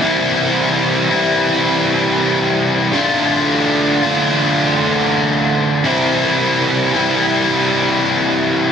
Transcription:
overdriven electric guitar
0.00 C3 E3 G3 C4 E4
1.09 C3 E3 G3 C4 E4
2.92 D3 A3 D4 F4
4.01 D3 A3 D4 F4
5.84 C3 E3 G3 C4 E4
6.94 C3 E3 G3 C4 E4

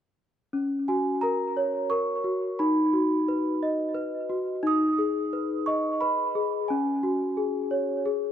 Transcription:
celesta
0.53 C#4
0.88 F#4 G#5
1.21 A#4 A#5
1.57 C#5
1.90 A#4 C#6
2.24 F#4
2.59 D#4 B5
2.93 F#4
3.28 B4
3.63 D#5
3.95 B4
4.30 F#4
4.63 D#4 D#6
4.98 G#4
5.33 B4
5.66 D#5 C#6
6.01 B4 B5
6.35 G#4
6.68 C#4 G#5
7.03 F#4
7.37 G#4
7.71 C#5
8.05 G#4

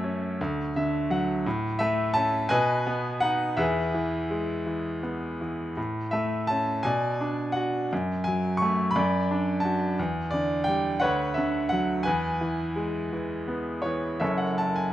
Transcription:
grand piano
Already playing: F#2 A3 F#4 A4 C#5
0.04 C#4
0.41 D2
0.76 D3 E5
1.10 F#3 F#5
1.46 A2
1.79 A3 E5
2.14 C#4 A5
2.49 B2 B4 D#5 G#5
2.87 B3
3.20 D#4 F#5
3.57 E2 G#4 B4 E5
3.94 E3
4.30 G#3
4.66 E3
5.03 B3
5.41 E3
5.77 A2
6.11 A3 E5
6.47 C#4 A5
6.83 B2 D5 G#5
7.21 D4
7.52 F#4 F#5
7.93 F#2
8.24 F#3 G#5
8.57 C#6
8.62 A3
8.91 B5
8.95 F#2 D5
9.31 D4
9.60 A5
9.65 F#4
9.99 E2
10.31 D3 D5
10.64 G3 G5
11.00 D2 B4 C#5 F#5
11.34 D3 E5
11.69 F#3 F#5
12.03 B4 G#5
12.07 E2
12.41 E3
12.76 G#3
13.13 E3
13.48 B3
13.82 E3 C#5
14.20 F#1 F#2 A4 C#5 E5
14.38 F#5
14.58 A5
14.76 G#5

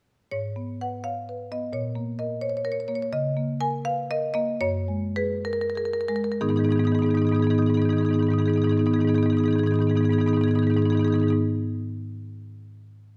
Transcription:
marimba
0.31 G#2 C#5
0.56 B3
0.81 B4 F#5
1.04 C#5 F5
1.29 B4
1.52 B3 D#5
1.73 A#2 C#5
1.95 A#3
2.19 A#4 D#5
2.41 C5 C#5
2.50 C#5
2.57 C#5
2.65 A#4 C#5
2.72 C#5
2.80 C#5
2.88 A#3 C#5
2.95 C#5
3.02 C#5
3.13 C#3 D#5
3.37 A#3
3.61 A#4 G#5
3.85 B4 F5
4.11 A#4 D#5
4.34 A#3 D#5
4.61 F#2 C#5
4.88 G#3
5.16 G#4 B4
5.45 A#4
5.53 A#4
5.61 A#4
5.70 A#4
5.75 G#4 A#4
5.85 A#4
5.93 A#4
6.01 A#4
6.08 G#3 A#4
6.16 A#4
6.24 A#4
6.32 A#4
6.41 G#2 D#3 B3 D#4 G#4
6.49 G#2 D#3 B3 D#4 G#4
6.56 D#3 B3 D#4 G#4
6.61 G#2 B3 D#4
6.65 D#3 G#4
6.69 G#2 B3 D#4 G#4
6.76 G#2 D#3 B3 D#4 G#4
6.84 G#2 D#3 B3 D#4 G#4
6.92 G#2 D#3 B3 D#4 G#4
6.99 D#3 B3 D#4
7.03 G#2 D#4 G#4
7.09 D#3 B3 G#4
7.14 G#2 D#3 B3 D#4
7.19 G#2 D#4 G#4
7.25 D#3 B3 G#4
7.29 G#2 B3 D#4
7.34 D#3 D#4 G#4
7.40 G#2 D#3 B3 G#4
7.44 B3 D#4
7.50 G#2 D#3 D#4 G#4
7.55 B3 G#4
7.59 G#2 D#3 B3 D#4
7.66 G#2 D#3 B3 D#4 G#4
7.74 D#3 B3 D#4 G#4
7.79 G#2 D#4 G#4
7.85 D#3 B3
7.89 G#2 D#3 B3 D#4 G#4
7.97 G#2 D#4 G#4
8.01 D#3 B3 D#4
8.06 G#2 B3 G#4
8.11 D#3 D#4 G#4
8.15 B3
8.19 G#2 D#3 B3 D#4 G#4
8.27 G#2 D#3 D#4 G#4
8.32 B3 D#4
8.38 G#2 D#3 B3 D#4 G#4
8.46 G#2 D#3 B3 D#4 G#4
8.53 G#2 D#3 B3 G#4
8.58 D#4
8.62 D#3 B3 D#4 G#4
8.68 G#2 D#4 G#4
8.72 D#3 B3
8.77 G#2 D#3 B3 D#4 G#4
8.86 G#2 B3 D#4 G#4
8.91 D#3 B3 D#4 G#4
8.96 G#2 D#3
9.00 B3 D#4 G#4
9.05 G#2 D#3 D#4 G#4
9.09 B3
9.15 G#2 D#3 B3 D#4 G#4
9.23 G#2 D#3 B3 D#4 G#4
9.30 D#3 B3 D#4 G#4
9.35 G#2 D#4 G#4
9.40 D#3 B3 D#4
9.45 G#2 D#3 B3 G#4
9.51 G#2 D#4 G#4
9.55 D#3 B3 D#4
9.59 B3 G#4
9.64 G#2 D#3 D#4 G#4
9.71 G#2 D#3 B3 D#4
9.76 B3 G#4
9.81 G#2 D#3 D#4 G#4
9.87 D#3 B3 D#4 G#4
9.92 G#2 B3
9.97 D#3 D#4 G#4
10.01 G#2 D#3 B3 D#4
10.05 G#2 G#4
10.10 D#3 B3 D#4 G#4
10.18 G#2 D#3 B3 D#4 G#4
10.26 G#2 D#3 B3 D#4 G#4
10.33 D#3 B3 D#4 G#4
10.37 G#2
10.41 B3 D#4 G#4
10.45 G#2 D#3 B3 D#4
10.51 D#3 G#4
10.55 G#2 B3 D#4 G#4
10.62 D#3 B3 D#4
10.67 G#2 D#3 D#4 G#4
10.71 B3 G#4
10.77 G#2 D#3 B3 D#4
10.82 G#2 B3 D#4 G#4
10.87 D#3 G#4
10.92 G#2 D#3 B3 D#4
10.97 B3 D#4 G#4
11.02 G#2 D#3 G#4
11.07 D#3 B3 D#4
11.12 G#2 B3 D#4 G#4
11.19 D#3 B3 G#4
11.23 G#2 D#3 D#4
11.28 G#2 B3 D#4 G#4

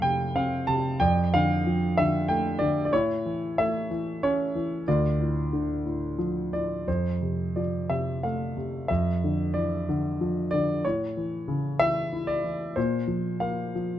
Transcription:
grand piano
Already playing: F2 C3 A3 A4 E5 F5
0.02 C3 G5
0.35 C4 F5
0.67 C3 A5
1.00 F2 D5 G5
1.34 D3 F5
1.66 F3
1.98 D3 E5
2.28 A3 G5
2.59 D3 D5
2.85 D5
2.92 A2 E4 C#5
3.26 E3
3.58 A3 E5
3.90 E3
4.23 C#4 C#5
4.55 E3
4.88 D2 F4 D5
5.20 A2
5.53 D3
5.85 A2
6.18 F3
6.53 A2 D5
6.88 F2 C5
7.22 C3
7.56 F3 D5
7.90 C3 E5
8.23 A3 F5
8.57 C3
8.88 F2 E5
9.24 D3
9.54 E3 D5
9.89 D3
10.21 F3
10.51 D3 D5
10.85 A2 C#5
11.17 E3
11.48 C#3
11.79 E3 E5
12.13 E4
12.27 D5
12.44 E3
12.76 A#2 C5
13.07 F3
13.40 A#3 F5
13.75 F3

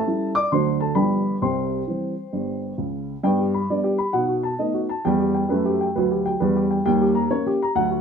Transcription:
upright piano
Already playing: A4 E5 A5
0.07 G3 C#4 E4
0.35 D5 D6
0.52 D2 D3 F#3 A3 D4 C5 C6
0.80 A4 A5
0.95 G1 G2 F3 G3 D4 B4 G5 B5
1.42 C2 C3 C5 G5 C6
1.87 E3 G3 C4
2.33 G1 G2
2.78 C#2 C#3
3.23 G2 B3 G5
3.38 G4
3.54 B5
3.70 G3 B3 D4 D5
3.84 G4
3.98 B5
4.13 B2 D#4 F#5
4.28 F#4
4.43 A5
4.59 A3 B3 D#4 D#5
4.74 F#4
4.89 A5
5.05 E2 G3 G5
5.19 G4
5.35 G5
5.49 F#2 A3 B4
5.65 G4
5.81 G5
5.96 D2 F#3 B4
6.11 G4
6.26 G5
6.40 E2 G3 B4
6.56 G4
6.71 G5
6.86 D#2 G3 G5
7.01 G4
7.15 A#5
7.30 A#3 C#4 C#5
7.47 G4
7.62 A#5
7.75 D2 F#3 F#5
7.91 F#4

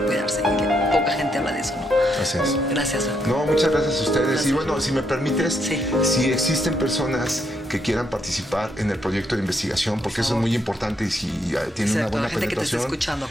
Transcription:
upright piano
Already playing: G#2 C5
0.00 G#3
0.45 G#3 D#4 G#5
0.70 F5
0.81 G5
0.91 F5
1.91 C5
2.39 C#3 C#5
2.93 G#3
3.48 G#3 D#4 A#4
4.07 G#2 G#4
4.66 G#3
5.27 G#3 C4
5.92 G#2 D#3 C4 D#4 G#4 C5

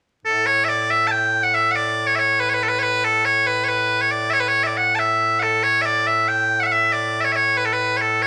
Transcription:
bagpipes
0.25 A2 A4
0.46 C#5
0.65 E5
0.69 D5
0.90 E5
1.07 G5 A5
1.43 F#5
1.54 E5
1.71 F#5
1.75 D5
2.07 C#5
2.16 C#5 E5
2.40 B4
2.49 C#5
2.54 B4
2.63 A4
2.68 B4
2.79 B4 C#5
3.04 A4
3.25 C#5
3.47 B4
3.64 C#5
3.68 B4
4.01 C#5
4.11 D5
4.30 C#5 E5
4.40 B4
4.48 C#5
4.63 D5 E5
4.77 F#5
4.95 E5 A5
5.39 A4 F#5
5.63 C#5
5.82 D5 E5
6.07 E5
6.28 G5
6.60 E5 F#5
6.66 F#5
6.72 E5
6.92 D5
7.21 E5
7.25 C#5
7.32 C#5 E5
7.57 B4
7.65 A4
7.73 B4
7.97 C#5
8.01 A4
8.22 C#5

